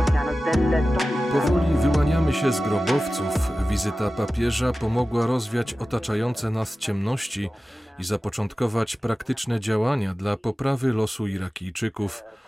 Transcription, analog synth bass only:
0, 0, Header, 1, 2, 480
1, 0, Start_track
1, 0, Tempo, 937500
1, 995, Time_signature, 4, 2, 24, 8
1, 5134, End_track
2, 0, Start_track
2, 0, Title_t, "Analog synth bass"
2, 0, Program_c, 0, 38
2, 156, Note_on_c, 0, 35, 48
2, 204, Note_off_c, 0, 35, 0
2, 278, Note_on_c, 0, 35, 98
2, 490, Note_off_c, 0, 35, 0
2, 754, Note_on_c, 0, 38, 102
2, 1181, Note_off_c, 0, 38, 0
2, 1718, Note_on_c, 0, 35, 50
2, 1766, Note_off_c, 0, 35, 0
2, 1836, Note_on_c, 0, 35, 88
2, 1942, Note_off_c, 0, 35, 0
2, 2077, Note_on_c, 0, 37, 50
2, 2125, Note_off_c, 0, 37, 0
2, 2197, Note_on_c, 0, 37, 99
2, 2516, Note_off_c, 0, 37, 0
2, 2914, Note_on_c, 0, 37, 107
2, 3128, Note_off_c, 0, 37, 0
2, 3635, Note_on_c, 0, 38, 50
2, 3683, Note_off_c, 0, 38, 0
2, 3755, Note_on_c, 0, 38, 96
2, 3862, Note_off_c, 0, 38, 0
2, 3877, Note_on_c, 0, 40, 96
2, 3983, Note_off_c, 0, 40, 0
2, 3996, Note_on_c, 0, 40, 96
2, 4102, Note_off_c, 0, 40, 0
2, 4235, Note_on_c, 0, 44, 101
2, 4341, Note_off_c, 0, 44, 0
2, 4357, Note_on_c, 0, 37, 48
2, 4404, Note_off_c, 0, 37, 0
2, 4475, Note_on_c, 0, 37, 88
2, 4581, Note_off_c, 0, 37, 0
2, 4592, Note_on_c, 0, 49, 107
2, 4807, Note_off_c, 0, 49, 0
2, 5134, End_track
0, 0, End_of_file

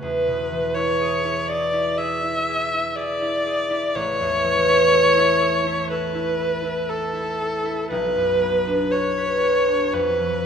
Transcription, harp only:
0, 0, Header, 1, 2, 480
1, 0, Start_track
1, 0, Tempo, 980392
1, 16, Time_signature, 4, 2, 24, 8
1, 2896, Tempo, 995025
1, 3856, Tempo, 1020408
1, 5055, End_track
2, 0, Start_track
2, 0, Title_t, "Harp"
2, 0, Program_c, 0, 46
2, 12, Note_on_c, 0, 40, 53
2, 133, Note_on_c, 0, 47, 44
2, 251, Note_on_c, 0, 52, 42
2, 372, Note_on_c, 0, 64, 44
2, 493, Note_on_c, 0, 68, 44
2, 606, Note_off_c, 0, 64, 0
2, 612, Note_on_c, 0, 64, 44
2, 727, Note_off_c, 0, 68, 0
2, 733, Note_on_c, 0, 68, 47
2, 843, Note_off_c, 0, 64, 0
2, 849, Note_on_c, 0, 64, 45
2, 965, Note_off_c, 0, 68, 0
2, 971, Note_on_c, 0, 68, 50
2, 1089, Note_off_c, 0, 64, 0
2, 1094, Note_on_c, 0, 64, 43
2, 1212, Note_off_c, 0, 68, 0
2, 1218, Note_on_c, 0, 68, 47
2, 1332, Note_off_c, 0, 64, 0
2, 1338, Note_on_c, 0, 64, 42
2, 1446, Note_off_c, 0, 68, 0
2, 1452, Note_on_c, 0, 68, 50
2, 1568, Note_off_c, 0, 64, 0
2, 1574, Note_on_c, 0, 64, 46
2, 1687, Note_off_c, 0, 68, 0
2, 1693, Note_on_c, 0, 68, 47
2, 1806, Note_off_c, 0, 64, 0
2, 1812, Note_on_c, 0, 64, 44
2, 1921, Note_off_c, 0, 40, 0
2, 1934, Note_on_c, 0, 33, 58
2, 1950, Note_off_c, 0, 52, 0
2, 1951, Note_off_c, 0, 47, 0
2, 1952, Note_off_c, 0, 68, 0
2, 2057, Note_on_c, 0, 40, 46
2, 2176, Note_on_c, 0, 52, 48
2, 2290, Note_off_c, 0, 64, 0
2, 2296, Note_on_c, 0, 64, 45
2, 2411, Note_on_c, 0, 69, 53
2, 2527, Note_off_c, 0, 64, 0
2, 2532, Note_on_c, 0, 64, 49
2, 2639, Note_off_c, 0, 69, 0
2, 2645, Note_on_c, 0, 69, 48
2, 2768, Note_off_c, 0, 64, 0
2, 2774, Note_on_c, 0, 64, 50
2, 2888, Note_off_c, 0, 69, 0
2, 2894, Note_on_c, 0, 69, 51
2, 3001, Note_off_c, 0, 64, 0
2, 3007, Note_on_c, 0, 64, 49
2, 3123, Note_off_c, 0, 69, 0
2, 3129, Note_on_c, 0, 69, 49
2, 3242, Note_off_c, 0, 64, 0
2, 3248, Note_on_c, 0, 64, 44
2, 3360, Note_off_c, 0, 69, 0
2, 3365, Note_on_c, 0, 69, 51
2, 3487, Note_off_c, 0, 64, 0
2, 3493, Note_on_c, 0, 64, 50
2, 3609, Note_off_c, 0, 69, 0
2, 3615, Note_on_c, 0, 69, 51
2, 3729, Note_off_c, 0, 64, 0
2, 3734, Note_on_c, 0, 64, 47
2, 3830, Note_off_c, 0, 33, 0
2, 3856, Note_on_c, 0, 35, 62
2, 3873, Note_off_c, 0, 64, 0
2, 3874, Note_off_c, 0, 52, 0
2, 3874, Note_off_c, 0, 69, 0
2, 3875, Note_off_c, 0, 40, 0
2, 3971, Note_on_c, 0, 42, 47
2, 4092, Note_on_c, 0, 59, 48
2, 4215, Note_on_c, 0, 62, 45
2, 4336, Note_on_c, 0, 66, 49
2, 4454, Note_on_c, 0, 71, 46
2, 4563, Note_off_c, 0, 66, 0
2, 4568, Note_on_c, 0, 66, 44
2, 4679, Note_off_c, 0, 62, 0
2, 4685, Note_on_c, 0, 62, 47
2, 4807, Note_on_c, 0, 41, 60
2, 4827, Note_off_c, 0, 62, 0
2, 4828, Note_off_c, 0, 66, 0
2, 4830, Note_off_c, 0, 42, 0
2, 4831, Note_off_c, 0, 35, 0
2, 4935, Note_on_c, 0, 53, 42
2, 5055, Note_off_c, 0, 41, 0
2, 5055, Note_off_c, 0, 53, 0
2, 5055, Note_off_c, 0, 59, 0
2, 5055, Note_off_c, 0, 71, 0
2, 5055, End_track
0, 0, End_of_file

